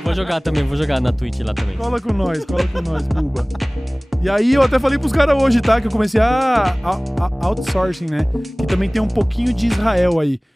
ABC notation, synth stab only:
X:1
M:4/4
L:1/16
Q:"Swing 16ths" 1/4=118
K:Cdor
V:1 name="Synth stab"
z [E,CDB] z [E,CDB]12- [E,CDB]- | [E,CDB] [E,CDB] z [E,CDB] z6 z [E,CDB]2 [E,CDB] z2 | z [E,CDB] z [E,CDB]12- [E,CDB]- | [E,CDB] [E,CDB] z [E,CDB] z6 z [E,CDB]2 [E,CDB] z2 |
z [D,B,CA] z [D,B,CA]12- [D,B,CA] |]